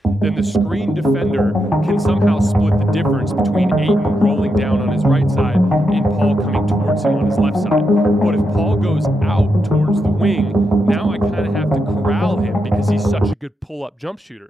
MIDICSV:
0, 0, Header, 1, 2, 480
1, 0, Start_track
1, 0, Tempo, 666667
1, 35, Time_signature, 4, 2, 24, 8
1, 9600, End_track
2, 0, Start_track
2, 0, Title_t, "Synth arpeggio sound"
2, 0, Program_c, 0, 84
2, 36, Note_on_c, 0, 44, 92
2, 100, Note_off_c, 0, 44, 0
2, 156, Note_on_c, 0, 56, 69
2, 194, Note_off_c, 0, 56, 0
2, 275, Note_on_c, 0, 44, 66
2, 339, Note_off_c, 0, 44, 0
2, 395, Note_on_c, 0, 44, 93
2, 459, Note_off_c, 0, 44, 0
2, 515, Note_on_c, 0, 44, 74
2, 554, Note_off_c, 0, 44, 0
2, 634, Note_on_c, 0, 51, 67
2, 731, Note_off_c, 0, 51, 0
2, 755, Note_on_c, 0, 49, 92
2, 819, Note_off_c, 0, 49, 0
2, 875, Note_on_c, 0, 44, 71
2, 971, Note_off_c, 0, 44, 0
2, 996, Note_on_c, 0, 44, 90
2, 1034, Note_off_c, 0, 44, 0
2, 1115, Note_on_c, 0, 54, 72
2, 1179, Note_off_c, 0, 54, 0
2, 1237, Note_on_c, 0, 51, 90
2, 1274, Note_off_c, 0, 51, 0
2, 1354, Note_on_c, 0, 56, 66
2, 1419, Note_off_c, 0, 56, 0
2, 1476, Note_on_c, 0, 44, 91
2, 1540, Note_off_c, 0, 44, 0
2, 1596, Note_on_c, 0, 56, 66
2, 1634, Note_off_c, 0, 56, 0
2, 1715, Note_on_c, 0, 44, 70
2, 1779, Note_off_c, 0, 44, 0
2, 1834, Note_on_c, 0, 44, 93
2, 1899, Note_off_c, 0, 44, 0
2, 1956, Note_on_c, 0, 44, 78
2, 1994, Note_off_c, 0, 44, 0
2, 2074, Note_on_c, 0, 51, 67
2, 2171, Note_off_c, 0, 51, 0
2, 2195, Note_on_c, 0, 49, 89
2, 2259, Note_off_c, 0, 49, 0
2, 2315, Note_on_c, 0, 44, 67
2, 2411, Note_off_c, 0, 44, 0
2, 2434, Note_on_c, 0, 44, 90
2, 2473, Note_off_c, 0, 44, 0
2, 2555, Note_on_c, 0, 54, 69
2, 2619, Note_off_c, 0, 54, 0
2, 2674, Note_on_c, 0, 51, 93
2, 2713, Note_off_c, 0, 51, 0
2, 2795, Note_on_c, 0, 56, 73
2, 2859, Note_off_c, 0, 56, 0
2, 2914, Note_on_c, 0, 44, 93
2, 2979, Note_off_c, 0, 44, 0
2, 3034, Note_on_c, 0, 56, 71
2, 3073, Note_off_c, 0, 56, 0
2, 3155, Note_on_c, 0, 44, 70
2, 3219, Note_off_c, 0, 44, 0
2, 3274, Note_on_c, 0, 44, 89
2, 3339, Note_off_c, 0, 44, 0
2, 3394, Note_on_c, 0, 44, 72
2, 3433, Note_off_c, 0, 44, 0
2, 3514, Note_on_c, 0, 51, 69
2, 3611, Note_off_c, 0, 51, 0
2, 3634, Note_on_c, 0, 49, 93
2, 3699, Note_off_c, 0, 49, 0
2, 3755, Note_on_c, 0, 44, 67
2, 3851, Note_off_c, 0, 44, 0
2, 3874, Note_on_c, 0, 44, 93
2, 3913, Note_off_c, 0, 44, 0
2, 3994, Note_on_c, 0, 54, 70
2, 4058, Note_off_c, 0, 54, 0
2, 4114, Note_on_c, 0, 51, 91
2, 4153, Note_off_c, 0, 51, 0
2, 4234, Note_on_c, 0, 56, 69
2, 4298, Note_off_c, 0, 56, 0
2, 4354, Note_on_c, 0, 44, 92
2, 4419, Note_off_c, 0, 44, 0
2, 4475, Note_on_c, 0, 56, 69
2, 4514, Note_off_c, 0, 56, 0
2, 4594, Note_on_c, 0, 44, 70
2, 4659, Note_off_c, 0, 44, 0
2, 4714, Note_on_c, 0, 44, 97
2, 4779, Note_off_c, 0, 44, 0
2, 4834, Note_on_c, 0, 44, 78
2, 4873, Note_off_c, 0, 44, 0
2, 4954, Note_on_c, 0, 51, 71
2, 5051, Note_off_c, 0, 51, 0
2, 5073, Note_on_c, 0, 49, 91
2, 5138, Note_off_c, 0, 49, 0
2, 5194, Note_on_c, 0, 44, 69
2, 5291, Note_off_c, 0, 44, 0
2, 5313, Note_on_c, 0, 44, 94
2, 5352, Note_off_c, 0, 44, 0
2, 5433, Note_on_c, 0, 54, 67
2, 5498, Note_off_c, 0, 54, 0
2, 5553, Note_on_c, 0, 51, 98
2, 5593, Note_off_c, 0, 51, 0
2, 5675, Note_on_c, 0, 56, 68
2, 5739, Note_off_c, 0, 56, 0
2, 5794, Note_on_c, 0, 44, 96
2, 5859, Note_off_c, 0, 44, 0
2, 5914, Note_on_c, 0, 56, 73
2, 5953, Note_off_c, 0, 56, 0
2, 6035, Note_on_c, 0, 44, 68
2, 6099, Note_off_c, 0, 44, 0
2, 6156, Note_on_c, 0, 44, 93
2, 6220, Note_off_c, 0, 44, 0
2, 6275, Note_on_c, 0, 44, 75
2, 6313, Note_off_c, 0, 44, 0
2, 6395, Note_on_c, 0, 51, 66
2, 6491, Note_off_c, 0, 51, 0
2, 6513, Note_on_c, 0, 49, 90
2, 6578, Note_off_c, 0, 49, 0
2, 6634, Note_on_c, 0, 44, 73
2, 6731, Note_off_c, 0, 44, 0
2, 6753, Note_on_c, 0, 44, 92
2, 6793, Note_off_c, 0, 44, 0
2, 6873, Note_on_c, 0, 54, 68
2, 6938, Note_off_c, 0, 54, 0
2, 6992, Note_on_c, 0, 51, 92
2, 7032, Note_off_c, 0, 51, 0
2, 7113, Note_on_c, 0, 56, 65
2, 7178, Note_off_c, 0, 56, 0
2, 7233, Note_on_c, 0, 44, 89
2, 7298, Note_off_c, 0, 44, 0
2, 7353, Note_on_c, 0, 56, 67
2, 7393, Note_off_c, 0, 56, 0
2, 7474, Note_on_c, 0, 44, 71
2, 7539, Note_off_c, 0, 44, 0
2, 7594, Note_on_c, 0, 44, 94
2, 7659, Note_off_c, 0, 44, 0
2, 7714, Note_on_c, 0, 44, 94
2, 7779, Note_off_c, 0, 44, 0
2, 7834, Note_on_c, 0, 56, 73
2, 7873, Note_off_c, 0, 56, 0
2, 7954, Note_on_c, 0, 44, 66
2, 8019, Note_off_c, 0, 44, 0
2, 8073, Note_on_c, 0, 44, 92
2, 8138, Note_off_c, 0, 44, 0
2, 8194, Note_on_c, 0, 44, 76
2, 8233, Note_off_c, 0, 44, 0
2, 8314, Note_on_c, 0, 51, 68
2, 8411, Note_off_c, 0, 51, 0
2, 8434, Note_on_c, 0, 49, 92
2, 8499, Note_off_c, 0, 49, 0
2, 8554, Note_on_c, 0, 44, 71
2, 8651, Note_off_c, 0, 44, 0
2, 8674, Note_on_c, 0, 44, 93
2, 8713, Note_off_c, 0, 44, 0
2, 8795, Note_on_c, 0, 54, 72
2, 8859, Note_off_c, 0, 54, 0
2, 8914, Note_on_c, 0, 44, 69
2, 9011, Note_off_c, 0, 44, 0
2, 9035, Note_on_c, 0, 56, 69
2, 9099, Note_off_c, 0, 56, 0
2, 9155, Note_on_c, 0, 44, 93
2, 9219, Note_off_c, 0, 44, 0
2, 9275, Note_on_c, 0, 56, 67
2, 9313, Note_off_c, 0, 56, 0
2, 9396, Note_on_c, 0, 44, 75
2, 9460, Note_off_c, 0, 44, 0
2, 9514, Note_on_c, 0, 44, 90
2, 9579, Note_off_c, 0, 44, 0
2, 9600, End_track
0, 0, End_of_file